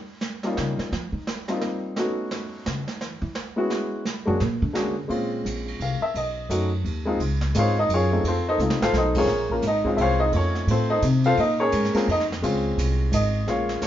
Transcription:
0.21 snare
0.43 upright piano G3 A#3 C#4 D#4 F4, snare
0.57 upright bass C#3, snare
0.78 upright bass D#3, snare
0.92 upright bass F3, brush sweep, snare
1.12 upright bass D#3
1.27 snare
1.48 upright piano G3 A#3 C4 D#4 F4, snare
1.61 snare
1.96 upright piano A3 B3 C#4 D#4 F#4, brush sweep, snare
2.31 snare
2.66 upright bass C#3, snare
2.88 upright bass D#3, snare
3.01 upright bass E3, brush sweep, snare
3.22 upright bass E3
3.35 snare
3.56 upright piano G#3 B3 C#4 E4 F#4
3.70 snare
4.05 brush sweep, snare
4.25 upright bass F#2, upright piano G#3 A#3 C#4 D4 F#4
4.40 upright bass A#2, snare
4.62 upright bass D3
4.73 upright piano G#3 A#3 C#4 D4 F#4, snare
5.08 upright bass A#2, upright piano G#3 C4 C#4 F4, ride
5.45 upright bass A#1, hi-hat pedal, ride
5.68 ride
5.79 upright bass C2, upright piano F5, ride
6.01 upright piano E5, muted upright bass stroke
6.14 upright bass B1, upright piano D#5, ride
6.49 upright bass F#2, upright piano A3 C#4 D#4 F#4, hi-hat pedal, ride
6.84 upright bass D#2, ride
7.05 upright piano G#3 C4 D#4 F4
7.20 upright bass C#2, ride
7.41 snare
7.54 upright bass G#2, upright piano G#3 C4 D#4 F4, hi-hat pedal, ride
7.59 upright piano C5 C#5 F5
7.79 upright piano D#4 D#5
7.89 upright bass F#2, ride
7.94 upright piano C#4 F4 G#4 C#5
8.11 upright piano A3 C4 D#4 F4
8.24 upright bass F2, ride
8.28 upright piano C4 F4 A4 C5
8.48 upright piano D#4 A4 C5 D#5
8.58 upright bass C#2, upright piano A3 C4 D#4 F4, hi-hat pedal
8.70 upright bass C2, snare
8.81 upright bass A1, upright piano F4 A4 C5 F5, snare
8.93 upright bass B1, snare
8.97 upright piano D#4 A4 C5 D#5
9.15 upright piano G#3 C4 C#4 F4 A#4 C#5, kick, crash
9.19 upright piano G#4
9.27 upright bass A#1, snare
9.50 upright piano A#3 C#4 F4 A#4, kick
9.62 upright bass G#1, hi-hat pedal, ride
9.67 upright piano D#4 D#5
9.85 upright piano G#3 C4 C#4 F4, kick
9.97 upright bass C2, upright piano E5, ride
10.01 upright piano F4 C5 C#5 F5
10.19 upright piano D#4 D#5
10.32 upright bass F2, upright piano A3 C#4 D#4 F4, ride
10.36 upright piano C#5
10.55 snare
10.67 upright bass A2, upright piano F4 A4 C5, ride
10.71 upright piano C4
10.90 upright piano D#4 A4 C5 D#5
11.02 upright bass C3, hi-hat pedal, ride
11.24 upright piano F4 A4 C5 F5, ride
11.37 upright bass A#2, upright piano D#4 D#5, ride
11.60 upright piano C#4 G#4 A#4 C#5
11.72 upright bass G#2, hi-hat pedal, ride
11.85 snare
11.94 upright piano G#3 A#3 C4 C#4 F4 A#4, muted upright bass stroke, snare, ride
12.07 upright bass F2, upright piano D#4 D#5, ride
12.20 snare
12.32 snare
12.42 upright bass C#2, upright piano G#3 C4 C#4 F4, ride
12.77 upright bass C2, hi-hat pedal, ride
13.12 upright bass G#1, upright piano D#5, hi-hat pedal, ride
13.47 upright bass A#1, upright piano G#3 A#3 C#4 F4 C#5 F5, brush sweep, snare
13.69 snare
13.82 upright bass C2, upright piano C#5, snare, hi-hat pedal

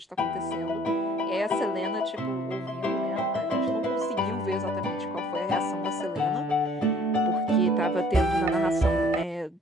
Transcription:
0.18 nylon-string guitar E2, charango G4 B4 E5 G5 B5
0.51 charango B4 E5 G5 B5
0.68 charango B4 E5 B5
0.85 nylon-string guitar G3 B3 E4, charango B4 E5 G5 B5
1.18 charango B4 E5 G5 B5
1.34 charango B4 E5 B5
1.50 nylon-string guitar G3 B3 E4, charango G4 B4 E5 G5 B5
1.83 charango B4 E5 G5 B5
2.00 charango B4 E5 B5
2.16 nylon-string guitar C3, charango E4 C5 E5 C6
2.50 charango E4 C5 E5 C6
2.67 charango E4 E5 C6
2.83 nylon-string guitar G3 C4 E4, charango E4 G4 C5 E5 C6
3.16 charango E4 C5 E5 C6, nylon-string guitar G5
3.34 charango E4 E5 C6, nylon-string guitar E5
3.50 nylon-string guitar G3 C4 E4 D5, charango E4 C5 E5 C6
3.67 nylon-string guitar C5
3.83 charango E4 C5 E5 C6, nylon-string guitar B4
4.01 charango E4 E5 C6
4.17 nylon-string guitar G2, charango G4 B4 D5 G5 B5
4.51 charango B4 D5 G5 B5
4.67 charango B4 D5 B5
4.83 nylon-string guitar G3 B3 D4, charango B4 D5 G5 B5
5.17 charango B4 D5 G5 B5
5.35 charango B4 D5 B5
5.49 nylon-string guitar G3 B3 D4, charango G4 B4 D5 G5 B5
5.84 charango B4 D5 G5 B5
6.00 charango B4 D5 B5
6.16 nylon-string guitar D3, charango A4 D5 F#5
6.49 charango A4 D5 F#5
6.65 charango D5 F#5
6.81 nylon-string guitar A3 D4 F#4, charango A4 D5 F#5
7.14 charango A4 D5 F#5, nylon-string guitar F#5
7.32 charango D5 F#5
7.48 nylon-string guitar A3 D4 F#4 D5, charango A4 D5 F#5
7.66 nylon-string guitar B4
7.82 charango A4 D5 F#5
7.99 charango D5 F#5
8.14 nylon-string guitar E3, charango E4 G4 B4 E5 G5, quena G5, bombo rim, bombo low
8.48 charango E4 B4 E5 G5, bombo rim
8.52 quena E5
8.64 charango E4 B4 G5, bombo rim
8.80 nylon-string guitar B3 E4 G4, charango E4 B4 E5 G5, quena D5, bombo low
9.13 charango E4 B4 E5 G5, bombo rim
9.17 quena E5

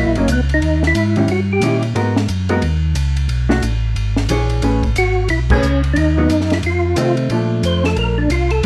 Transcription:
Already playing: hollow-body jazz guitar F#3 A#3 D#4
0.00 tonewheel organ E4
0.06 tonewheel organ A#1
0.15 tonewheel organ F#1 C#4, hollow-body jazz guitar F#3 A#3 D#4, ride
0.28 tonewheel organ C#2, hi-hat pedal, ride
0.32 tonewheel organ B3
0.49 ride
0.54 tonewheel organ D#4
0.61 tonewheel organ D#2, ride
0.83 snare
0.87 tonewheel organ E4
0.95 tonewheel organ G#2, hi-hat pedal, ride
1.16 hollow-body jazz guitar D#3 G3 C#4 E4, ride
1.28 tonewheel organ G2 F#4, ride
1.53 tonewheel organ G4
1.60 tonewheel organ A#2, hollow-body jazz guitar D#3 G3 C#4 E4, hi-hat pedal, ride
1.82 ride
1.95 tonewheel organ G#2, hollow-body jazz guitar G#3 B3 F#4 A#4, ride
2.16 snare
2.28 tonewheel organ F#2, hi-hat pedal, ride
2.49 hollow-body jazz guitar G#3 B3 F#4 A#4, ride
2.62 tonewheel organ D#2, ride
2.95 tonewheel organ C#2, hi-hat pedal, ride
3.17 ride
3.29 tonewheel organ B1, ride
3.49 hollow-body jazz guitar A3 D4 F#4, snare
3.62 tonewheel organ A1, hi-hat pedal, ride
3.96 tonewheel organ G#1, ride
4.16 snare
4.29 tonewheel organ A#1, hollow-body jazz guitar E3 D4 G#4 C#5, hi-hat pedal, ride
4.50 ride
4.62 tonewheel organ A1, hollow-body jazz guitar A3 C#4 G#4 B4, ride
4.83 kick, ride
4.96 tonewheel organ G#1 F#4, hi-hat pedal, ride
5.28 tonewheel organ B1 E4, ride
5.50 hollow-body jazz guitar A3 C#4 G#4 B4, tonewheel organ C#4, kick, crash
5.62 tonewheel organ C#2, hi-hat pedal
5.84 ride
5.93 tonewheel organ D#2 D4 D#4, ride
6.18 hollow-body jazz guitar F#3 B3 D#4
6.29 tonewheel organ F#2, hi-hat pedal, ride
6.41 snare
6.50 tonewheel organ E4, snare, ride
6.63 tonewheel organ F2 F4, ride
6.96 tonewheel organ C3, hollow-body jazz guitar D#3 A3 C4, hi-hat pedal, ride
7.17 ride
7.30 tonewheel organ A#2, hollow-body jazz guitar F3 A3 D4, ride
7.62 tonewheel organ F2 C5, hi-hat pedal, ride
7.84 tonewheel organ A4, snare
7.96 tonewheel organ A#1 A#4, ride
8.18 tonewheel organ D4
8.29 tonewheel organ C2 F4, hi-hat pedal, ride
8.50 tonewheel organ A4, ride

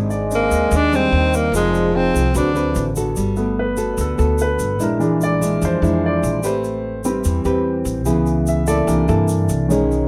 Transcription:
Already playing: upright bass G#1, nylon-string guitar G#2 C4 D4, trombone G#3
0.10 grand piano D5, shaker
0.31 nylon-string guitar C4 D4, shaker
0.35 tenor saxophone A#3
0.51 upright bass D#2, shaker
0.71 upright bass D#2, nylon-string guitar D#3, shaker
0.76 tenor saxophone D4
0.93 nylon-string guitar G3 C4 D4, tenor saxophone C4, shaker
1.11 upright bass D#2, trombone D#3
1.33 tenor saxophone A#3, shaker
1.52 upright bass F1, trombone F3, nylon-string guitar F3 C4 D#4 G#4, tenor saxophone G#3, grand piano A#4, shaker
1.68 grand piano D5
1.74 shaker
1.94 nylon-string guitar C4 D#4 G#4, tenor saxophone C4
2.14 upright bass C2, grand piano G#4, shaker
2.34 upright bass D2, nylon-string guitar D3 C4 F#4 B4, trombone F#3, tenor saxophone D4, shaker
2.55 nylon-string guitar C4 F#4 B4, shaker
2.74 upright bass A1, trombone E3, shaker
2.94 trombone D3, nylon-string guitar B3 F#4 A4, shaker
3.16 upright bass G1, nylon-string guitar G3, shaker
3.36 grand piano A3 B3, shaker
3.59 grand piano B4
3.77 nylon-string guitar B3 F#4 A4, shaker
3.97 upright bass D2, nylon-string guitar D3, grand piano A4, shaker
4.18 upright bass D2, nylon-string guitar B3 F#4 A4, shaker
4.38 grand piano B4, shaker
4.59 upright bass G1, shaker
4.79 upright bass A#1, nylon-string guitar A#2 G#3 D4 E4, grand piano A#4, shaker
5.00 grand piano E3 G#3 D4, shaker
5.21 grand piano D5, shaker
5.41 nylon-string guitar G#3 D4 E4, shaker
5.62 upright bass F2, nylon-string guitar F3, grand piano C5, shaker
5.82 upright bass F2, nylon-string guitar G#3 D4 E4, shaker
6.06 grand piano D5
6.23 upright bass A#1, shaker
6.43 upright bass A1, nylon-string guitar A3 C4 G4 B4, grand piano C5, shaker
6.64 shaker
7.04 grand piano G3 C4, nylon-string guitar C4 G4 B4, shaker
7.24 upright bass E2, nylon-string guitar E3, shaker
7.45 upright bass E2, nylon-string guitar C4 G4 B4, shaker
7.85 upright bass A1, shaker
8.05 upright bass C#2, nylon-string guitar C#3 B3 E4 G#4, grand piano E3 B3, shaker
8.26 shaker
8.47 grand piano E5, shaker
8.67 nylon-string guitar A#3 E4 A4, grand piano D5, shaker
8.87 upright bass C2, nylon-string guitar C3, grand piano E3 A#3 D4, shaker
9.08 upright bass G2, nylon-string guitar A#3 E4 A4, shaker
9.28 shaker
9.49 upright bass C2, shaker
9.68 upright bass B1, nylon-string guitar B2 G#3 C#4 D#4, grand piano D#3 G#3 C#4, shaker
9.91 shaker

